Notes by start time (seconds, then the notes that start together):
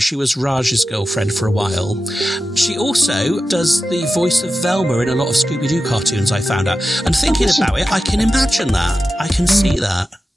0.58 G2 G3 A#3 F4 G4
0.79 A#4
0.99 G4
1.39 A#4
1.60 G4
1.80 F4
2.20 G4
2.41 F4
2.61 F4
3.02 D4
3.63 F4
3.83 C3 D#4 C5
4.02 D#5
4.23 C5
4.64 D#5
4.84 C5
5.04 A#4
5.44 C5
5.65 A#4
5.85 G4
6.46 G4
6.66 C5
6.87 A#4
7.06 G1 G3 D4 F4 A#4 G5, kick, closed hi-hat
7.27 A#5, closed hi-hat
7.47 G5, closed hi-hat
7.68 G1, kick, closed hi-hat
7.88 A#5, clap, closed hi-hat
8.08 G1 G5, kick
8.28 F5, closed hi-hat
8.49 closed hi-hat
8.59 cross-stick
8.69 G1 G5, kick, closed hi-hat
8.89 F5, closed hi-hat, open hi-hat
8.95 closed hi-hat
9.00 closed hi-hat
9.05 closed hi-hat
9.10 F5, closed hi-hat
9.30 G1, kick, closed hi-hat
9.50 D5, clap, closed hi-hat
9.70 G1, kick